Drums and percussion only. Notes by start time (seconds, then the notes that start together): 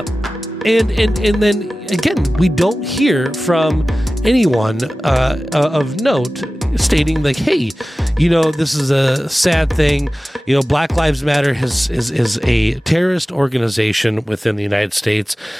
0.07 kick, closed hi-hat
0.25 clap
0.35 cross-stick
0.43 closed hi-hat
0.61 cross-stick
0.79 kick, closed hi-hat
0.97 kick
1.08 cross-stick
1.16 kick, closed hi-hat
1.26 closed hi-hat
1.34 cross-stick
1.52 closed hi-hat
1.70 cross-stick
1.89 closed hi-hat
1.94 closed hi-hat
1.99 cross-stick, closed hi-hat
2.03 closed hi-hat
2.17 kick
2.25 closed hi-hat
2.35 cross-stick
2.61 cross-stick, closed hi-hat
2.71 closed hi-hat
2.97 cross-stick, closed hi-hat
3.26 cross-stick
3.34 closed hi-hat
3.62 cross-stick
3.70 kick
3.88 kick, cross-stick
4.07 kick, closed hi-hat
4.17 closed hi-hat
4.25 cross-stick
4.43 closed hi-hat
4.53 cross-stick
4.80 closed hi-hat
4.90 cross-stick
5.08 kick
5.16 cross-stick, closed hi-hat
5.52 cross-stick, closed hi-hat
5.62 closed hi-hat
5.81 cross-stick
5.99 closed hi-hat
6.17 cross-stick
6.25 closed hi-hat
6.43 cross-stick
6.61 kick, closed hi-hat
6.79 kick
6.90 cross-stick
6.98 kick, closed hi-hat
7.08 closed hi-hat
7.16 cross-stick
7.34 closed hi-hat
7.52 cross-stick
7.70 closed hi-hat
7.80 cross-stick
7.99 kick
8.07 closed hi-hat
8.17 cross-stick
8.43 cross-stick, closed hi-hat
8.46 cross-stick
8.49 cross-stick
8.53 cross-stick, closed hi-hat
8.55 cross-stick
8.59 cross-stick
8.80 cross-stick, closed hi-hat
9.08 cross-stick
9.16 closed hi-hat
9.44 cross-stick
9.52 kick, closed hi-hat
9.70 kick, cross-stick
9.89 kick, closed hi-hat
9.99 closed hi-hat
10.07 cross-stick
10.25 closed hi-hat
10.35 cross-stick
10.61 closed hi-hat
10.72 cross-stick
10.90 kick
10.98 cross-stick, closed hi-hat
11.34 cross-stick, closed hi-hat
11.44 closed hi-hat
11.63 cross-stick
11.70 kick, closed hi-hat
11.99 cross-stick
12.07 closed hi-hat
12.25 cross-stick
12.43 kick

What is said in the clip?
And and and then again we don't hear from anyone uh, uh, of note stating like hey you know this is a sad thing. You know black lives matter has is is a terrorist organization within the united states